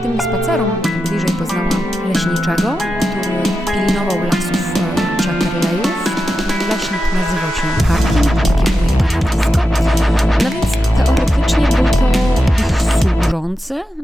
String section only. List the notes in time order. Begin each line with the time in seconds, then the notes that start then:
Already playing: B2 A3 G4
0.84 A3 B3 C4
2.58 G#3 E4
4.32 D2 F3 D4
6.06 C3 F#3
7.80 C3 A3 E4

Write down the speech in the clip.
tym spacerom bliżej poznała leśniczego, który pilnował lasów e, Chatterleyów. Leśnik nazywał się Takie było jego nazwisko. No więc teoretycznie był to ich służący,